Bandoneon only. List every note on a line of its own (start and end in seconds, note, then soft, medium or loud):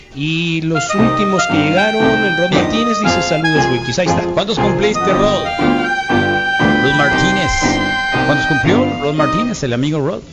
0.75 0.85 F5 medium
0.89 1.40 D#5 medium
1.38 1.77 F5 medium
1.77 2.49 G5 medium
2.56 3.02 D#5 medium
3.05 3.40 F5 medium
3.44 3.91 G#5 medium
4.83 4.88 F5 medium
4.95 5.47 D#5 medium
5.45 5.85 F5 medium
5.84 8.62 G5 medium
9.19 9.42 D#5 medium